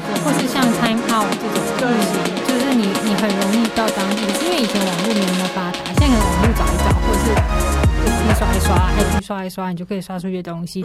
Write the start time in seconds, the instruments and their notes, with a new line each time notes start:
Already playing: grand piano D#3 G#3 C#4 F4, analog synth pad G#4 D#5 F5 C#6, riser
0.04 detuned saw bass C#2, supersaw synth G#3 C#4 D#4 F4 C#5
0.16 snare, open hi-hat, shaker
0.28 detuned saw bass C#2, supersaw synth G#3 C#4 D#4 F4 B4, closed hi-hat, shaker
0.38 detuned saw bass D#2, grand piano D#3 G#3 C#4 F4, supersaw synth G#3 C#4 D#4 F4 C#5, analog synth pad A#4 D#6, kick, snare, closed hi-hat, shaker
0.62 detuned saw bass D#2, supersaw synth G#3 C#4 D#4 F4 A#4, fm electric piano C#5, snare, open hi-hat, shaker
0.74 fm electric piano C#5, closed hi-hat, shaker
0.86 kick, snare, closed hi-hat, shaker
0.97 detuned saw bass D#2, supersaw synth G#3 C#4 D#4 F4 C#5, closed hi-hat
1.09 snare, open hi-hat, shaker
1.21 detuned saw bass D#2, supersaw synth G#3 C#4 D#4 F4 A#4, closed hi-hat, shaker
1.31 detuned saw bass D#2, grand piano D#3 G#3 C#4 F4, supersaw synth G#3 C#4 D#4 F4 C#5, kick, snare, closed hi-hat, shaker
1.55 detuned saw bass D#2, supersaw synth G#3 C#4 D#4 F4 A#4, fm electric piano C#5, snare, open hi-hat, shaker
1.67 fm electric piano C#5, closed hi-hat, shaker
1.79 kick, snare, closed hi-hat, shaker
1.90 detuned saw bass D#2, supersaw synth G#3 C#4 D#4 F4 C#5
2.02 snare, open hi-hat, shaker
2.14 detuned saw bass A#1, supersaw synth G#3 C#4 D#4 F4 A#4, closed hi-hat, shaker
2.24 detuned saw bass A#1, grand piano D#3 G#3 C#4 F4, supersaw synth G#3 C#4 D#4 F4 C#5, analog synth pad G#5 C#6, kick, snare, closed hi-hat, shaker
2.37 snare
2.48 detuned saw bass A#1, supersaw synth G#3 C#4 D#4 F4 A#4, fm electric piano C#5, snare, open hi-hat, shaker
2.60 fm electric piano C#5, snare, closed hi-hat, shaker
2.71 detuned saw bass A#1, grand piano D#3 G#3 C#4 F4, supersaw synth G#3 C#4 D#4 F4 C#5, kick, snare, closed hi-hat, shaker
2.83 snare, closed hi-hat
2.95 detuned saw bass A#1, supersaw synth G#3 C#4 D#4 F4 A#4, fm electric piano C#5, snare, open hi-hat, shaker
3.07 fm electric piano C#5, snare, closed hi-hat, shaker
3.17 detuned saw bass A#1, grand piano D#3 G#3 C#4 F4, supersaw synth G#3 C#4 D#4 F4 C#5, kick, snare, closed hi-hat, shaker
3.30 snare
3.41 detuned saw bass A#1, supersaw synth G#3 C#4 D#4 F4 A#4, fm electric piano C#5, snare, open hi-hat, shaker
3.53 fm electric piano C#5, snare, closed hi-hat, shaker
3.64 detuned saw bass A#1, grand piano D#3 G#3 C#4 F4, supersaw synth G#3 C#4 D#4 F4 C#5, kick, snare, closed hi-hat, shaker
3.76 snare
3.88 detuned saw bass A#1, supersaw synth G#3 C#4 D#4 F4 A#4, fm electric piano C#5, snare, open hi-hat, shaker
4.00 fm electric piano C#5, snare, closed hi-hat, shaker
4.10 detuned saw bass F#1, grand piano D#3 G#3 C#4 F4, supersaw synth G#3 C#4 D#4 F4 C#5, analog synth pad C#5 F#5, fm electric piano C#5, kick, snare, closed hi-hat, shaker
4.17 snare
4.23 fm electric piano C#5, snare
4.29 snare
4.33 detuned saw bass F#1, grand piano D#3 G#3 C#4 F4, supersaw synth G#3 C#4 D#4 F4 C#5, fm electric piano C#5, snare, open hi-hat, shaker
4.40 snare
4.46 fm electric piano C#5, snare, closed hi-hat, shaker
4.52 snare
4.57 detuned saw bass F#1, grand piano D#3 G#3 C#4 F4, supersaw synth G#3 C#4 D#4 F4 C#5, fm electric piano C#5, kick, snare, closed hi-hat, shaker
4.64 snare
4.69 fm electric piano C#5, snare, closed hi-hat
4.75 snare
4.80 detuned saw bass F#1, grand piano D#3 G#3 C#4 F4, supersaw synth G#3 C#4 D#4 F4 C#5, fm electric piano C#5, snare, open hi-hat, shaker
4.87 snare
4.93 fm electric piano C#5, snare, closed hi-hat, shaker
4.99 snare
5.03 grand piano D#3 G#3 C#4 F4, supersaw synth G#3 C#4 D#4 F4 C#5, fm electric piano C#5, kick, snare, closed hi-hat, shaker
5.10 snare
5.16 fm electric piano C#5, snare
5.22 snare
5.26 detuned saw bass F#1, grand piano D#3 G#3 C#4 F4, supersaw synth G#3 C#4 D#4 F4 C#5, fm electric piano C#5, snare, open hi-hat, shaker
5.33 snare
5.39 fm electric piano C#5, snare, closed hi-hat, shaker
5.45 snare
5.74 snare
5.86 snare
5.97 detuned saw bass C#2, analog synth pad C#3 C#4 D#4 F4, supersaw synth G#3 C#4 D#4 F4 C#5, digital synth lead C#6, kick, closed hi-hat, crash, impact, shaker
6.21 detuned saw bass C#2, supersaw synth G#3 C#4 D#4 F4 B4, digital synth lead B5, open hi-hat, ride, shaker
6.32 closed hi-hat, shaker
6.44 kick, clap, closed hi-hat, shaker
6.56 detuned saw bass C#2, supersaw synth G#3 C#4 D#4 F4 C#5, digital synth lead C#6, closed hi-hat
6.67 open hi-hat, ride, shaker
6.79 detuned saw bass C#2, supersaw synth G#3 C#4 D#4 F4 B4, digital synth lead B5, closed hi-hat, shaker
6.90 kick, closed hi-hat, shaker
7.02 detuned saw bass C#2, supersaw synth G#3 C#4 D#4 F4 B4, digital synth lead B5
7.14 open hi-hat, ride, shaker
7.25 closed hi-hat, shaker
7.37 detuned saw bass C#2, supersaw synth G#3 C#4 D#4 F4 B4, digital synth lead B5, kick, clap, closed hi-hat, shaker
7.48 detuned saw bass C#2, supersaw synth G#3 C#4 D#4 F4 D#5, digital synth lead D#6
7.60 open hi-hat, ride, shaker
7.72 closed hi-hat, shaker
7.83 detuned saw bass D#2, analog synth pad D#3 F#3 A#3, supersaw synth F#3 A#3 D#4 F4 A#4, digital synth lead A#5, kick, closed hi-hat, shaker
8.07 detuned saw bass D#2, supersaw synth F#3 A#3 D#4 F4 G#4, digital synth lead G#5, open hi-hat, ride, shaker
8.18 closed hi-hat, shaker
8.30 kick, clap, closed hi-hat, shaker
8.42 detuned saw bass D#2, supersaw synth F#3 A#3 D#4 F4 A#4, digital synth lead A#5, closed hi-hat
8.53 open hi-hat, ride, shaker
8.65 detuned saw bass D#2, supersaw synth F#3 A#3 D#4 F4 G#4, digital synth lead G#5, closed hi-hat, shaker
8.76 kick, closed hi-hat, shaker
8.88 detuned saw bass D#2, supersaw synth F#3 A#3 D#4 F4 G#4, digital synth lead G#5
9.00 open hi-hat, ride, shaker
9.11 closed hi-hat, shaker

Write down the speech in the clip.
或是像 Time Out 这种东西，就是你你很容易到当地。可是因为以前网络没那么发达，现在可能网络找一找，或者是 FB 刷一刷，IG 刷一刷，你就可以刷出一些东西。